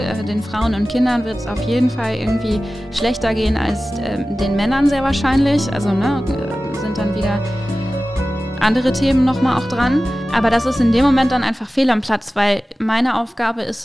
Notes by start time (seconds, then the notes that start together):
Already playing: F#2 D3 F#3 A3 C#4 D4 A4 C#5 A5 B5 C#6
0.14 closed hi-hat, shaker
0.38 closed hi-hat, shaker
0.61 D2 D3 C4 D#4 F#4 C5 F#5 D#6, kick, cross-stick, closed hi-hat, shaker
0.85 D#5, closed hi-hat, shaker
1.09 closed hi-hat, shaker
1.32 A1 F#3 C4 D#4, closed hi-hat, shaker
1.56 A1 A3 C4 D#4 F#4 D5, kick, cross-stick, closed hi-hat, shaker
1.80 closed hi-hat, shaker
2.04 closed hi-hat, shaker
2.26 A#3 F4 A4 E5, kick, cross-stick, closed hi-hat, shaker
2.50 G1 G3 A#3 F4 G5 A5, kick, closed hi-hat, shaker
2.74 closed hi-hat, shaker
2.98 D5, cross-stick, closed hi-hat, shaker
3.20 D2 A#3 F4 A4, closed hi-hat, shaker
3.44 D2 D3, kick, closed hi-hat, shaker
3.69 F5, cross-stick, closed hi-hat, shaker
3.91 A#3 F4 A4, closed hi-hat, shaker
4.16 closed hi-hat, shaker
4.37 E1 E3 G3 D4 F#4 D5 F#5 D6, kick, cross-stick, closed hi-hat, shaker
4.62 closed hi-hat, shaker
4.85 closed hi-hat, shaker
5.09 E2 G3 A#3 C#4, closed hi-hat, shaker
5.32 A1 A2 G3 A#3 C#4 A#4 G5 C#6, kick, cross-stick, closed hi-hat, shaker
5.55 G3 A#3 C#4 E4, closed hi-hat, shaker
5.80 F#4, closed hi-hat, shaker
6.02 F#3 C#4 E4 G#4, cross-stick, closed hi-hat, shaker
6.26 D2 D3 E3 F#3 C#4 A4 F#5 C#6 E6, kick, closed hi-hat, shaker
6.50 A#4, closed hi-hat, shaker
6.74 B4, cross-stick, closed hi-hat, shaker
6.97 A1 F#3 C#4 E4 C#5, closed hi-hat, shaker
7.21 A1 A2 D5, kick, closed hi-hat, shaker
7.45 cross-stick, closed hi-hat, shaker
7.68 F#3 C#4 E4, closed hi-hat, shaker
7.92 C#5, closed hi-hat, shaker
8.16 D2 D3 F#3 C#4 E4 B4, kick, cross-stick, closed hi-hat, shaker
8.39 closed hi-hat, shaker
8.63 closed hi-hat, shaker
8.86 A1 E3 F#3 C#4 E4, closed hi-hat, shaker
9.09 A1 A2, kick, cross-stick, closed hi-hat, shaker
9.33 F#3 C#4 E4 B4, closed hi-hat, shaker
9.58 closed hi-hat, shaker
9.80 F#3 C#4 E4 C#5, kick, cross-stick, closed hi-hat, shaker
10.01 D2 D3 E4 F#4 A4, kick, closed hi-hat
10.06 C#6, shaker
10.29 D5, closed hi-hat, shaker
10.52 cross-stick, closed hi-hat, shaker
10.75 A1 F#3 C#4 E4 C#5, closed hi-hat, shaker
10.99 A1 A2, kick, closed hi-hat, shaker
11.22 cross-stick, closed hi-hat, shaker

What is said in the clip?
Äh, den Frauen und Kindern wird es auf jeden Fall irgendwie schlechter gehen als äh, den Männern sehr wahrscheinlich. Also ne, äh, sind dann wieder andere Themen nochmal auch dran. Aber das ist in dem Moment dann einfach fehl am Platz, weil meine Aufgabe ist